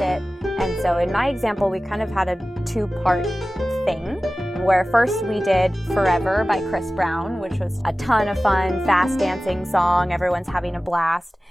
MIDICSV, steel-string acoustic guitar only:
0, 0, Header, 1, 2, 480
1, 0, Start_track
1, 0, Key_signature, -1, "minor"
1, 0, Tempo, 495050
1, 1529, Time_signature, 4, 2, 24, 8
1, 10536, End_track
2, 0, Start_track
2, 0, Title_t, "Steel-string acoustic guitar"
2, 0, Program_c, 0, 25
2, 74, Note_on_c, 0, 50, 64
2, 77, Note_on_c, 0, 65, 98
2, 402, Note_off_c, 0, 65, 0
2, 427, Note_on_c, 0, 67, 92
2, 530, Note_off_c, 0, 50, 0
2, 563, Note_on_c, 0, 45, 65
2, 584, Note_off_c, 0, 67, 0
2, 584, Note_on_c, 0, 69, 96
2, 736, Note_off_c, 0, 69, 0
2, 756, Note_on_c, 0, 72, 84
2, 886, Note_on_c, 0, 65, 46
2, 1014, Note_off_c, 0, 45, 0
2, 1041, Note_on_c, 0, 50, 60
2, 1048, Note_off_c, 0, 72, 0
2, 1052, Note_on_c, 0, 74, 94
2, 1493, Note_off_c, 0, 50, 0
2, 1517, Note_on_c, 0, 38, 87
2, 1865, Note_off_c, 0, 65, 0
2, 1869, Note_on_c, 0, 65, 49
2, 1971, Note_off_c, 0, 38, 0
2, 2011, Note_off_c, 0, 74, 0
2, 2011, Note_on_c, 0, 50, 72
2, 2341, Note_off_c, 0, 65, 0
2, 2345, Note_on_c, 0, 65, 50
2, 2458, Note_off_c, 0, 50, 0
2, 2489, Note_on_c, 0, 45, 71
2, 2826, Note_on_c, 0, 72, 47
2, 2937, Note_off_c, 0, 45, 0
2, 2964, Note_on_c, 0, 50, 64
2, 2979, Note_off_c, 0, 65, 0
2, 2994, Note_on_c, 0, 65, 103
2, 3141, Note_off_c, 0, 65, 0
2, 3141, Note_on_c, 0, 67, 93
2, 3306, Note_off_c, 0, 67, 0
2, 3306, Note_on_c, 0, 69, 112
2, 3415, Note_off_c, 0, 50, 0
2, 3439, Note_off_c, 0, 72, 0
2, 3443, Note_on_c, 0, 38, 81
2, 3458, Note_off_c, 0, 69, 0
2, 3483, Note_on_c, 0, 72, 100
2, 3769, Note_off_c, 0, 72, 0
2, 3773, Note_on_c, 0, 74, 91
2, 3894, Note_off_c, 0, 38, 0
2, 3931, Note_on_c, 0, 50, 72
2, 4092, Note_off_c, 0, 74, 0
2, 4103, Note_on_c, 0, 74, 125
2, 4240, Note_on_c, 0, 65, 55
2, 4378, Note_off_c, 0, 50, 0
2, 4396, Note_on_c, 0, 45, 67
2, 4577, Note_off_c, 0, 74, 0
2, 4715, Note_on_c, 0, 72, 45
2, 4851, Note_off_c, 0, 45, 0
2, 4863, Note_on_c, 0, 41, 56
2, 4886, Note_off_c, 0, 65, 0
2, 4914, Note_on_c, 0, 69, 117
2, 5062, Note_off_c, 0, 69, 0
2, 5072, Note_on_c, 0, 67, 95
2, 5174, Note_off_c, 0, 41, 0
2, 5178, Note_on_c, 0, 43, 60
2, 5221, Note_off_c, 0, 67, 0
2, 5236, Note_on_c, 0, 67, 102
2, 5341, Note_on_c, 0, 45, 79
2, 5344, Note_off_c, 0, 72, 0
2, 5355, Note_off_c, 0, 43, 0
2, 5383, Note_off_c, 0, 67, 0
2, 5396, Note_on_c, 0, 69, 97
2, 5565, Note_off_c, 0, 69, 0
2, 5565, Note_on_c, 0, 67, 79
2, 5690, Note_on_c, 0, 64, 55
2, 5707, Note_off_c, 0, 67, 0
2, 5720, Note_on_c, 0, 67, 104
2, 5803, Note_off_c, 0, 45, 0
2, 5827, Note_on_c, 0, 61, 69
2, 5869, Note_off_c, 0, 67, 0
2, 5869, Note_on_c, 0, 69, 101
2, 6014, Note_off_c, 0, 69, 0
2, 6017, Note_on_c, 0, 67, 99
2, 6155, Note_off_c, 0, 64, 0
2, 6167, Note_on_c, 0, 64, 53
2, 6171, Note_off_c, 0, 67, 0
2, 6182, Note_on_c, 0, 67, 86
2, 6286, Note_off_c, 0, 61, 0
2, 6303, Note_on_c, 0, 45, 74
2, 6333, Note_off_c, 0, 67, 0
2, 6333, Note_on_c, 0, 69, 99
2, 6764, Note_off_c, 0, 45, 0
2, 6775, Note_off_c, 0, 64, 0
2, 6781, Note_on_c, 0, 61, 59
2, 6787, Note_on_c, 0, 64, 44
2, 7243, Note_off_c, 0, 61, 0
2, 7259, Note_off_c, 0, 64, 0
2, 7271, Note_on_c, 0, 43, 82
2, 7291, Note_off_c, 0, 69, 0
2, 7727, Note_off_c, 0, 43, 0
2, 7752, Note_on_c, 0, 50, 72
2, 7945, Note_on_c, 0, 74, 117
2, 8103, Note_off_c, 0, 74, 0
2, 8103, Note_on_c, 0, 72, 98
2, 8208, Note_off_c, 0, 50, 0
2, 8224, Note_on_c, 0, 50, 71
2, 8256, Note_off_c, 0, 72, 0
2, 8265, Note_on_c, 0, 67, 100
2, 8417, Note_off_c, 0, 67, 0
2, 8427, Note_on_c, 0, 65, 97
2, 8578, Note_off_c, 0, 65, 0
2, 8578, Note_on_c, 0, 62, 97
2, 8684, Note_off_c, 0, 50, 0
2, 8714, Note_on_c, 0, 41, 56
2, 8733, Note_off_c, 0, 62, 0
2, 8749, Note_on_c, 0, 60, 110
2, 8910, Note_off_c, 0, 60, 0
2, 8910, Note_on_c, 0, 62, 118
2, 9030, Note_off_c, 0, 41, 0
2, 9033, Note_on_c, 0, 40, 59
2, 9197, Note_off_c, 0, 40, 0
2, 9201, Note_on_c, 0, 38, 94
2, 9532, Note_on_c, 0, 50, 56
2, 9651, Note_off_c, 0, 38, 0
2, 9670, Note_off_c, 0, 50, 0
2, 9682, Note_on_c, 0, 50, 76
2, 10132, Note_off_c, 0, 50, 0
2, 10164, Note_on_c, 0, 45, 71
2, 10337, Note_off_c, 0, 62, 0
2, 10536, Note_off_c, 0, 45, 0
2, 10536, End_track
0, 0, End_of_file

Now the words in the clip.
it. And so, in my example, we kind of had a two part thing where first we did Forever by Chris Brown, which was a ton of fun, fast dancing song. Everyone's having a blast.